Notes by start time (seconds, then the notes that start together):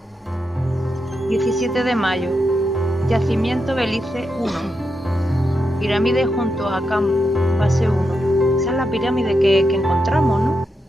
0.26 F2
0.55 C3
0.84 C4
1.12 G4
1.39 A4
1.68 C5
1.95 A4
2.22 G4
2.48 C4
2.75 F2
3.01 C3
3.27 D4
3.52 E4
3.77 C5
4.02 D5
4.29 C5
4.54 E4
4.79 D4
5.05 F2
5.29 C3
5.55 A3
5.80 G4
6.04 C5
6.32 A4
6.58 C5
6.83 G4
7.08 A3
7.35 F2
7.59 C3
7.85 A3
8.12 G4
8.40 C5
8.68 A4
8.96 C5
9.25 G4
9.54 A3
9.76 B5
9.83 F2 A4 A5
10.11 C3
10.41 A3